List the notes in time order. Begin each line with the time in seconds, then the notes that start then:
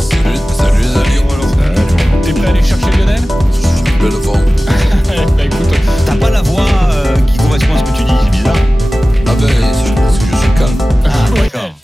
Already playing: E1 E3 B3 D4 G4
0.02 G3, closed hi-hat
0.12 E1 E3, kick, clap, closed hi-hat
0.25 A2 G3 D4 E4 B4, snare
0.36 E1, open hi-hat
0.48 E1 E2, closed hi-hat
0.59 E1 F#2 G3 D4 E4 B4, kick, closed hi-hat
0.72 D2, snare
0.83 E1, open hi-hat
0.95 B1 G2 G3 D4 E4 B4, kick, snare, closed hi-hat
1.06 G2, kick, clap, closed hi-hat
1.19 B1
1.29 E2, open hi-hat
1.42 E1 E2 G3 D4 E4 B4, closed hi-hat
1.53 E2, kick, closed hi-hat
1.65 clap
1.76 E1 E2 G3 D4 E4 B4, snare, open hi-hat
1.89 E2, closed hi-hat
1.99 E1, kick, clap, closed hi-hat
2.12 D2 G3 D4 E4 B4
2.23 E1 E2, open hi-hat
2.36 E1, snare, closed hi-hat
2.47 E1 E2 G3 D4 E4 B4, kick, closed hi-hat
2.59 E3
2.70 E2, open hi-hat
2.83 B1 G3 D4 E4 B4, kick, snare, closed hi-hat
2.93 D2, kick, clap, closed hi-hat
3.06 B1 B2
3.17 E2, open hi-hat
3.30 E1 G3 D4 E4 B4, closed hi-hat
3.40 F#2, kick, closed hi-hat
3.64 E1 E2 G3 D4 E4 B4, open hi-hat
3.76 G3, closed hi-hat
3.87 E1 E3, kick, clap, closed hi-hat
4.00 A2 G3 D4 E4 B4, snare
4.11 E1, open hi-hat
4.23 E1 E2, closed hi-hat
4.34 E1 F#2 G3 D4 E4 B4, kick, closed hi-hat
4.47 D2, snare
4.58 E1, open hi-hat
4.70 B1 G2 G3 D4 E4 B4, kick, snare, closed hi-hat
4.80 G2, kick, clap, closed hi-hat
4.94 B1
5.04 E2, open hi-hat
5.17 E1 E2 G3 D4 E4 B4, closed hi-hat
5.28 E2, kick, closed hi-hat
5.40 clap
5.51 E1 E3 G3 D4 E4 B4, snare, open hi-hat
5.64 E2, closed hi-hat
5.74 E1 A2, kick, clap, closed hi-hat
5.87 E2 G3 D4 E4 B4
5.98 E1 E2, open hi-hat
6.11 E1, snare, closed hi-hat
6.22 A1 A2 A3 C4 G4 A4 E5, kick, closed hi-hat
6.34 A3
6.45 A2, open hi-hat
6.58 E2 C4 G4 A4 E5, kick, snare, closed hi-hat
6.68 G2, kick, clap, closed hi-hat
6.81 E1 E3
6.92 A2, open hi-hat
7.05 A1 C4 G4 A4 E5, closed hi-hat
7.15 B2, kick, closed hi-hat
7.39 A1 A2 C4 G4 A4 E5, open hi-hat
7.52 C4, closed hi-hat
7.62 A1 A3, kick, clap, closed hi-hat
7.75 D3 C4 G4 A4 E5, snare
7.86 A1, open hi-hat
7.98 A1 A2, closed hi-hat
8.09 A1 B2 C4 G4 A4 E5, kick, closed hi-hat
8.22 G2, snare
8.33 A1, open hi-hat
8.45 E2 C3 C4 G4 A4 E5, kick, snare, closed hi-hat
8.56 C3, kick, clap, closed hi-hat
8.69 E1
8.80 A2, open hi-hat
8.92 A1 A2 C4 G4 A4 E5, closed hi-hat
9.03 A2, kick, closed hi-hat
9.15 clap
9.26 A1 A2 C4 G4 A4 E5, snare, open hi-hat
9.39 A2, closed hi-hat
9.49 A1, kick, clap, closed hi-hat
9.62 G2 C4 G4 A4 E5
9.73 A1 A2, open hi-hat
9.86 A1, snare, closed hi-hat
9.97 A1 A2 C4 G4 A4 E5, kick, closed hi-hat
10.09 A3
10.20 A2, open hi-hat
10.33 E2 C4 G4 A4 E5, kick, snare, closed hi-hat
10.43 G2, kick, clap, closed hi-hat
10.56 E1 E3
10.67 A2, open hi-hat
10.80 A1 C4 G4 A4 E5, closed hi-hat
10.90 B2, kick, closed hi-hat
11.14 A1 A2 C4 G4 A4 E5, open hi-hat
11.27 C4, closed hi-hat
11.37 A1 A3, kick, clap, closed hi-hat